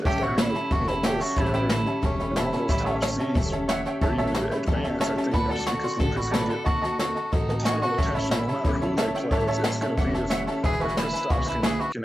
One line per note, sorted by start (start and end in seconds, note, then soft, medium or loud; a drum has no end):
0.05 0.51 A1 medium
0.05 0.22 A2 medium
0.05 0.22 E3 medium
0.05 0.22 G3 medium
0.05 0.23 C#4 loud
0.05 0.24 G4 loud
0.05 0.22 G4 medium
0.05 0.21 A4 loud
0.05 0.15 C#5 loud
0.05 0.15 E5 medium
0.05 0.16 A5 loud
0.05 kick loud
0.05 snare soft
0.21 0.38 C#4 medium
0.21 0.40 F#4 loud
0.21 0.39 G4 medium
0.21 0.38 A4 medium
0.21 0.31 C#5 medium
0.21 0.31 E5 medium
0.21 0.32 F#5 loud
0.21 snare soft
0.25 0.37 G3 soft
0.38 0.55 G3 medium
0.38 0.55 C#4 medium
0.38 0.74 E4 loud
0.38 0.54 G4 medium
0.38 0.53 A4 medium
0.38 0.48 C#5 medium
0.38 0.48 E5 medium
0.38 0.49 B5 medium
0.38 snare loud
0.38 hi-hat pedal medium
0.54 0.71 G3 soft
0.54 0.71 C#4 soft
0.54 0.71 G4 medium
0.54 0.71 A4 medium
0.54 0.64 C#5 medium
0.54 0.64 E5 medium
0.54 0.65 A5 medium
0.54 snare soft
0.71 1.17 E1 medium
0.71 0.87 A2 medium
0.71 0.88 E3 medium
0.71 0.88 G3 medium
0.71 0.88 C#4 loud
0.71 0.89 F#4 loud
0.71 0.87 G4 medium
0.71 0.86 A4 loud
0.71 0.81 C#5 medium
0.71 0.81 E5 medium
0.71 0.81 A5 medium
0.71 kick loud
0.71 snare soft
0.86 1.02 G3 soft
0.86 1.03 C#4 soft
0.86 1.04 E4 loud
0.86 1.04 G4 soft
0.86 1.04 A4 soft
0.86 0.97 C#5 medium
0.86 0.97 E5 medium
0.86 0.98 A5 medium
0.86 snare soft
1.03 1.20 G3 medium
1.03 1.20 C#4 medium
1.03 1.23 G4 loud
1.03 1.19 G4 medium
1.03 1.18 A4 medium
1.03 1.14 C#5 loud
1.03 1.14 E5 medium
1.03 1.15 A5 loud
1.03 snare loud
1.03 hi-hat pedal medium
1.19 1.36 G3 soft
1.19 1.36 C#4 soft
1.19 1.40 F#4 loud
1.19 1.37 G4 medium
1.19 1.36 A4 medium
1.19 1.30 C#5 medium
1.19 1.31 E5 medium
1.19 1.31 A5 medium
1.19 snare soft
1.36 1.83 A1 medium
1.36 1.53 A2 medium
1.36 1.53 E3 medium
1.36 1.54 G3 medium
1.36 1.53 C#4 medium
1.36 1.54 E4 loud
1.36 1.52 G4 medium
1.36 1.50 A4 medium
1.36 1.47 C#5 loud
1.36 1.47 E5 medium
1.36 1.47 A5 medium
1.36 kick loud
1.36 snare soft
1.45 snare soft
1.52 1.67 G3 soft
1.52 1.68 C#4 medium
1.52 1.69 E4 medium
1.52 1.69 G4 medium
1.52 1.69 A4 medium
1.52 1.63 C#5 medium
1.52 1.63 E5 medium
1.52 1.64 G5 loud
1.52 snare soft
1.68 1.86 G3 medium
1.68 1.86 C#4 medium
1.68 2.07 E4 loud
1.68 1.85 G4 medium
1.68 1.84 A4 medium
1.68 1.79 C#5 medium
1.68 1.80 E5 medium
1.68 1.80 A5 medium
1.68 snare loud
1.68 hi-hat pedal medium
1.85 2.01 G3 soft
1.85 2.02 C#4 medium
1.85 2.03 G4 medium
1.85 2.02 A4 medium
1.85 1.96 C#5 medium
1.85 1.97 E5 medium
1.85 1.97 A5 medium
1.85 snare soft
2.02 2.49 E1 loud
2.02 2.19 A2 medium
2.02 2.19 E3 medium
2.02 2.19 G3 medium
2.02 2.19 C#4 medium
2.02 2.40 C#4 medium
2.02 2.18 G4 medium
2.02 2.17 A4 loud
2.02 2.13 C#5 medium
2.02 2.13 E5 medium
2.02 2.13 A5 medium
2.02 kick loud
2.02 snare soft
2.18 2.34 G3 soft
2.18 2.35 C#4 soft
2.18 2.36 G4 soft
2.18 2.36 A4 medium
2.18 2.29 C#5 medium
2.18 2.30 E5 medium
2.18 2.30 B5 medium
2.18 snare soft
2.36 2.52 G3 medium
2.36 2.53 C#4 medium
2.36 2.70 E4 loud
2.36 2.52 G4 medium
2.36 2.51 A4 medium
2.36 2.46 C#5 medium
2.36 2.46 E5 medium
2.36 2.47 A5 loud
2.36 snare loud
2.36 hi-hat pedal medium
2.52 2.68 G3 soft
2.52 2.69 C#4 soft
2.52 2.69 G4 soft
2.52 2.69 A4 medium
2.52 2.63 C#5 medium
2.52 2.63 E5 medium
2.52 2.63 A5 medium
2.52 snare soft
2.68 3.15 A1 loud
2.68 2.85 A2 medium
2.68 2.86 E3 medium
2.68 2.86 G3 medium
2.68 2.86 C#4 medium
2.68 2.88 E4 loud
2.68 2.85 G4 medium
2.68 2.84 A4 medium
2.68 2.79 C#5 medium
2.68 2.79 E5 medium
2.68 2.80 B5 loud
2.68 kick loud
2.68 snare soft
2.77 snare soft
2.85 3.01 G3 medium
2.85 3.02 C#4 medium
2.85 3.02 G4 medium
2.85 3.02 A4 medium
2.85 2.95 C#5 medium
2.85 2.96 E5 medium
2.85 2.96 A5 loud
2.85 snare soft
3.02 3.19 G3 medium
3.02 3.65 C#4 medium
3.02 3.19 C#4 medium
3.02 3.17 A4 medium
3.02 3.12 C#5 medium
3.02 3.12 E5 medium
3.02 3.13 A5 medium
3.02 snare loud
3.02 hi-hat pedal medium
3.19 3.34 G3 soft
3.19 3.34 C#4 medium
3.19 3.35 G4 medium
3.19 3.35 A4 medium
3.19 3.29 C#5 medium
3.19 3.29 E5 medium
3.19 3.30 A5 medium
3.19 snare soft
3.34 3.82 E1 medium
3.34 3.52 A2 medium
3.34 3.52 E3 medium
3.34 3.52 G3 medium
3.34 3.52 C#4 medium
3.34 3.51 G4 medium
3.34 3.50 A4 medium
3.34 3.45 C#5 medium
3.34 3.46 E5 medium
3.34 3.46 A5 medium
3.34 kick loud
3.34 snare soft
3.51 3.67 G3 soft
3.51 3.68 C#4 medium
3.51 3.69 G4 medium
3.51 3.68 A4 medium
3.51 3.62 C#5 medium
3.51 3.62 E5 medium
3.51 3.62 A5 medium
3.51 snare soft
3.68 3.85 G3 medium
3.68 3.85 C#4 medium
3.68 3.84 G4 medium
3.68 3.83 A4 medium
3.68 3.78 C#5 loud
3.68 3.79 E5 loud
3.68 3.79 F#5 loud
3.68 snare loud
3.68 hi-hat pedal medium
3.85 4.02 G3 medium
3.85 4.01 C#4 medium
3.85 4.02 G4 medium
3.85 4.01 A4 medium
3.85 3.95 C#5 loud
3.85 3.96 E5 medium
3.85 3.96 G5 loud
3.85 snare soft
4.01 4.48 A1 loud
4.01 4.18 A2 medium
4.01 4.18 E3 medium
4.01 4.19 G3 medium
4.01 4.19 C#4 medium
4.01 4.18 G4 loud
4.01 4.17 A4 loud
4.01 4.11 C#5 loud
4.01 4.12 E5 loud
4.01 4.12 A5 loud
4.01 kick loud
4.01 snare soft
4.18 4.33 G3 medium
4.18 4.34 C#4 medium
4.18 4.35 G4 medium
4.18 4.35 A4 medium
4.18 4.28 C#5 loud
4.18 4.28 E5 loud
4.18 4.29 A5 loud
4.18 snare soft
4.27 snare soft
4.34 4.51 G3 medium
4.34 4.50 C#4 medium
4.34 4.49 G4 medium
4.34 4.48 A4 medium
4.34 4.44 C#5 medium
4.34 4.44 E5 medium
4.34 4.45 A5 loud
4.34 snare loud
4.34 hi-hat pedal medium
4.49 4.66 G3 soft
4.49 4.66 C#4 medium
4.49 4.67 G4 medium
4.49 4.67 A4 medium
4.49 4.61 C#5 medium
4.49 4.61 E5 medium
4.49 4.62 B5 medium
4.49 snare soft
4.66 5.14 E1 medium
4.66 4.84 A2 medium
4.66 4.84 E3 loud
4.66 4.84 G3 medium
4.66 4.83 C#4 loud
4.66 4.83 G4 loud
4.66 4.82 A4 loud
4.66 4.77 C#5 medium
4.66 4.78 E5 medium
4.66 4.78 A5 medium
4.66 kick loud
4.66 snare soft
4.83 4.98 G3 soft
4.83 4.99 C#4 medium
4.83 5.00 G4 medium
4.83 5.00 A4 medium
4.83 4.94 C#5 medium
4.83 4.94 E5 medium
4.83 4.95 A5 medium
4.83 snare soft
4.99 5.16 G3 medium
4.99 5.15 C#4 medium
4.99 5.14 G4 medium
4.99 5.10 C#5 loud
4.99 5.11 E5 loud
4.99 5.11 A5 loud
4.99 snare loud
4.99 hi-hat pedal medium
5.15 5.31 G3 soft
5.15 5.32 C#4 medium
5.15 5.33 G4 medium
5.15 5.32 A4 medium
5.15 5.27 C#5 medium
5.15 5.27 E5 medium
5.15 5.28 A5 loud
5.15 snare soft
5.31 5.80 D2 medium
5.31 5.49 D3 medium
5.31 5.49 A3 medium
5.31 5.50 C4 medium
5.31 5.49 F#4 medium
5.31 5.47 A4 medium
5.31 5.53 B4 loud
5.31 5.43 D5 medium
5.31 5.44 F#5 medium
5.31 5.44 A5 loud
5.31 kick loud
5.31 snare soft
5.48 5.65 C4 medium
5.48 5.67 F#4 medium
5.48 5.66 A4 medium
5.48 5.68 A4 loud
5.48 5.60 D5 loud
5.48 5.60 F#5 medium
5.48 5.60 A5 loud
5.48 snare soft
5.59 snare soft
5.65 5.83 A3 medium
5.65 5.83 C4 medium
5.65 6.00 F#4 loud
5.65 5.82 F#4 medium
5.65 5.80 A4 medium
5.65 5.77 D5 medium
5.65 5.77 F#5 medium
5.65 5.77 A5 medium
5.65 snare loud
5.65 hi-hat pedal medium
5.82 5.98 C4 soft
5.82 5.99 F#4 soft
5.82 5.99 A4 medium
5.82 5.93 D5 medium
5.82 5.93 F#5 medium
5.82 5.94 C6 medium
5.82 snare soft
5.98 6.46 A1 medium
5.98 6.16 D3 medium
5.98 6.16 A3 medium
5.98 6.16 C4 medium
5.98 6.16 F#4 medium
5.98 6.18 A4 loud
5.98 6.13 A4 loud
5.98 6.09 D5 medium
5.98 6.10 F#5 medium
5.98 6.10 A5 medium
5.98 kick loud
5.98 snare soft
6.15 6.31 C4 soft
6.15 6.32 F#4 soft
6.15 6.35 F#4 loud
6.15 6.32 A4 medium
6.15 6.26 D5 medium
6.15 6.26 F#5 medium
6.15 6.27 B5 medium
6.15 snare soft
6.31 6.49 A3 medium
6.31 6.49 C4 medium
6.31 6.48 F#4 medium
6.31 6.47 A4 medium
6.31 6.52 B4 loud
6.31 6.42 D5 loud
6.31 6.43 F#5 medium
6.31 6.43 A5 loud
6.31 snare loud
6.31 hi-hat pedal medium
6.48 6.65 C4 soft
6.48 6.65 F#4 medium
6.48 6.66 A4 medium
6.48 6.65 A4 loud
6.48 6.59 D5 medium
6.48 6.60 F#5 medium
6.48 6.60 B5 medium
6.48 snare soft
6.64 7.13 D#2 medium
6.64 6.82 D#3 medium
6.64 6.83 A3 medium
6.64 6.83 C4 medium
6.64 6.97 F#4 loud
6.64 6.82 F#4 medium
6.64 6.80 A4 loud
6.64 6.75 D#5 medium
6.64 6.76 F#5 medium
6.64 6.76 A5 loud
6.64 kick loud
6.64 snare soft
6.82 6.99 C4 soft
6.82 6.99 F#4 medium
6.82 6.99 A4 medium
6.82 6.92 D#5 loud
6.82 6.93 F#5 medium
6.82 6.93 A5 loud
6.82 snare soft
6.98 7.16 A3 medium
6.98 7.16 C4 medium
6.98 7.35 F#4 loud
6.98 7.15 F#4 medium
6.98 7.14 A4 medium
6.98 7.09 D#5 medium
6.98 7.09 F#5 medium
6.98 7.10 A5 medium
6.98 snare loud
6.98 hi-hat pedal medium
7.15 7.32 C4 soft
7.15 7.32 F#4 soft
7.15 7.32 A4 medium
7.15 7.26 D#5 medium
7.15 7.26 F#5 medium
7.15 7.26 A5 medium
7.15 snare soft
7.31 7.79 A1 loud
7.31 7.49 D#3 medium
7.31 7.49 A3 medium
7.31 7.49 C4 medium
7.31 7.65 D#4 loud
7.31 7.48 F#4 loud
7.31 7.47 A4 medium
7.31 7.42 D#5 medium
7.31 7.43 F#5 medium
7.31 7.43 A5 medium
7.31 kick loud
7.31 snare soft
7.48 7.64 C4 soft
7.48 7.65 F#4 soft
7.48 7.65 A4 soft
7.48 7.59 D#5 medium
7.48 7.59 F#5 medium
7.48 7.60 A5 medium
7.48 snare soft
7.64 7.82 A3 medium
7.64 7.82 C4 medium
7.64 7.81 F#4 loud
7.64 7.82 F#4 medium
7.64 7.80 A4 medium
7.64 7.75 D#5 medium
7.64 7.75 F#5 medium
7.64 7.76 G#5 loud
7.64 snare loud
7.64 hi-hat pedal medium
7.81 7.98 C4 soft
7.81 8.16 F#4 loud
7.81 7.99 F#4 soft
7.81 7.98 A4 medium
7.81 7.92 D#5 medium
7.81 7.92 F#5 medium
7.81 7.93 A5 medium
7.81 snare soft
7.98 8.45 A1 medium
7.98 8.15 A2 medium
7.98 8.15 E3 medium
7.98 8.16 G3 medium
7.98 8.15 C#4 medium
7.98 8.14 E4 medium
7.98 8.13 A4 medium
7.98 8.08 C#5 loud
7.98 8.09 E5 medium
7.98 8.09 A5 loud
7.98 kick loud
7.98 snare soft
8.14 8.30 G3 medium
8.14 8.31 C#4 medium
8.14 8.31 E4 medium
8.14 8.32 E4 medium
8.14 8.31 A4 medium
8.14 8.25 C#5 loud
8.14 8.25 E5 medium
8.14 8.25 A5 loud
8.14 snare soft
8.23 snare soft
8.31 8.48 G3 medium
8.31 8.49 C#4 medium
8.31 8.94 E4 medium
8.31 8.48 E4 medium
8.31 8.47 A4 medium
8.31 8.41 C#5 medium
8.31 8.42 E5 medium
8.31 8.42 B5 medium
8.31 snare loud
8.31 hi-hat pedal medium
8.48 8.65 C#4 soft
8.48 8.66 E4 medium
8.48 8.65 A4 medium
8.48 8.58 C#5 medium
8.48 8.59 E5 medium
8.48 8.59 A5 medium
8.48 snare soft
8.52 8.64 G3 soft
8.64 9.12 E1 medium
8.64 8.82 A2 medium
8.64 8.82 E3 loud
8.64 8.82 G3 medium
8.64 8.82 C#4 medium
8.64 8.82 E4 medium
8.64 8.80 A4 loud
8.64 8.75 C#5 medium
8.64 8.75 E5 medium
8.64 8.76 B5 medium
8.64 kick loud
8.64 snare soft
8.81 8.96 G3 soft
8.81 8.97 C#4 soft
8.81 8.98 E4 medium
8.81 8.98 A4 medium
8.81 8.92 C#5 medium
8.81 8.92 E5 medium
8.81 8.92 A5 medium
8.81 snare soft
8.97 9.15 G3 medium
8.97 9.15 C#4 medium
8.97 9.15 E4 medium
8.97 9.13 A4 medium
8.97 9.08 C#5 loud
8.97 9.08 E5 loud
8.97 9.09 A5 loud
8.97 snare loud
8.97 hi-hat pedal medium
9.14 9.31 G3 soft
9.14 9.32 C#4 medium
9.14 9.32 E4 medium
9.14 9.31 A4 medium
9.14 9.25 C#5 loud
9.14 9.25 E5 medium
9.14 9.26 G5 loud
9.14 snare soft
9.31 9.78 A1 medium
9.31 9.48 A2 medium
9.31 9.49 E3 loud
9.31 9.49 G3 loud
9.31 9.49 C#4 loud
9.31 9.49 E4 medium
9.31 9.47 A4 loud
9.31 9.41 C#5 loud
9.31 9.42 E5 loud
9.31 9.42 A5 loud
9.31 kick loud
9.31 snare soft
9.39 snare soft
9.47 9.65 C#4 medium
9.47 9.65 E4 medium
9.47 9.65 A4 medium
9.47 9.58 C#5 loud
9.47 9.58 E5 loud
9.47 9.59 A5 loud
9.47 snare soft
9.52 9.64 G3 medium
9.52 snare soft
9.64 9.81 G3 medium
9.64 9.82 C#4 medium
9.64 9.82 E4 medium
9.64 9.74 C#5 medium
9.64 9.75 E5 medium
9.64 9.75 A5 loud
9.64 snare loud
9.64 hi-hat pedal medium
9.68 9.81 A4 medium
9.81 9.98 C#4 medium
9.81 9.99 E4 medium
9.81 9.98 A4 medium
9.81 9.91 C#5 loud
9.81 9.91 E5 medium
9.81 9.92 A5 loud
9.81 snare soft
9.85 9.97 G3 medium
9.97 10.44 E1 medium
9.97 10.15 A2 medium
9.97 10.15 E3 loud
9.97 10.15 G3 loud
9.97 10.15 C#4 loud
9.97 10.15 E4 medium
9.97 10.14 A4 loud
9.97 10.07 C#5 medium
9.97 10.08 E5 medium
9.97 10.08 F#5 medium
9.97 kick loud
9.97 snare soft
10.13 10.32 E4 medium
10.13 10.31 A4 medium
10.13 10.24 C#5 medium
10.13 10.25 E5 medium
10.13 10.25 A5 loud
10.13 snare soft
10.17 10.30 G3 soft
10.17 10.31 C#4 soft
10.29 10.48 G3 medium
10.29 10.48 C#4 medium
10.29 10.40 C#5 loud
10.29 10.41 E5 loud
10.29 10.41 F#5 loud
10.29 snare loud
10.29 hi-hat pedal medium
10.34 10.48 E4 medium
10.34 10.47 A4 medium
10.46 10.64 C#4 medium
10.46 10.64 E4 medium
10.46 10.64 A4 medium
10.46 10.57 C#5 medium
10.46 10.57 E5 medium
10.46 10.58 A5 loud
10.46 snare soft
10.50 10.64 G3 medium
10.63 11.10 E1 medium
10.63 10.81 E3 medium
10.63 10.81 G#3 medium
10.63 10.81 D4 medium
10.63 10.80 E4 medium
10.63 10.84 G#4 loud
10.63 10.74 B4 medium
10.63 10.79 B4 loud
10.63 10.74 E5 medium
10.63 10.75 G#5 loud
10.63 kick loud
10.63 snare soft
10.73 snare soft
10.80 10.97 D4 medium
10.80 10.97 E4 medium
10.80 11.00 F#4 medium
10.80 10.97 B4 medium
10.80 10.90 B4 loud
10.80 10.91 E5 medium
10.80 10.91 G#5 loud
10.80 snare soft
10.88 snare soft
10.96 11.13 G#3 medium
10.96 11.14 D4 medium
10.96 11.33 E4 loud
10.96 11.14 E4 medium
10.96 11.07 B4 medium
10.96 11.12 B4 medium
10.96 11.07 E5 medium
10.96 11.08 G#5 medium
10.96 snare loud
10.96 hi-hat pedal medium
11.13 11.30 E4 soft
11.13 11.23 B4 medium
11.13 11.30 B4 medium
11.13 11.24 E5 medium
11.13 11.24 G#5 medium
11.13 snare soft
11.17 11.30 D4 soft
11.29 11.77 B1 medium
11.29 11.47 E3 medium
11.29 11.47 G#3 medium
11.29 11.47 D4 medium
11.29 11.47 E4 medium
11.29 11.47 F#4 loud
11.29 11.40 B4 medium
11.29 11.45 B4 medium
11.29 11.40 E5 medium
11.29 11.41 G#5 medium
11.29 kick loud
11.29 snare soft
11.45 11.62 D4 soft
11.45 11.63 E4 medium
11.45 11.65 E4 loud
11.45 11.56 B4 medium
11.45 11.63 B4 medium
11.45 11.57 E5 medium
11.45 11.57 G#5 medium
11.45 snare soft
11.62 11.79 G#3 medium
11.62 11.80 D4 medium
11.62 11.79 E4 medium
11.62 11.82 G#4 loud
11.62 11.73 B4 loud
11.62 11.78 B4 medium
11.62 11.73 E5 loud
11.62 11.74 G#5 loud
11.62 snare loud
11.62 hi-hat pedal medium
11.79 11.92 D4 soft
11.79 11.92 E4 medium
11.79 11.92 F#4 loud
11.79 11.92 B4 medium
11.79 11.90 B4 medium
11.79 11.90 E5 medium
11.79 11.90 B5 medium
11.79 snare soft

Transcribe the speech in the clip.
if they're going to you know put a scare in in one of those top seeds or even advance. I think you know just because Luka's going to get a ton of attention no matter who they play. It's it's going to be if if Kristaps can can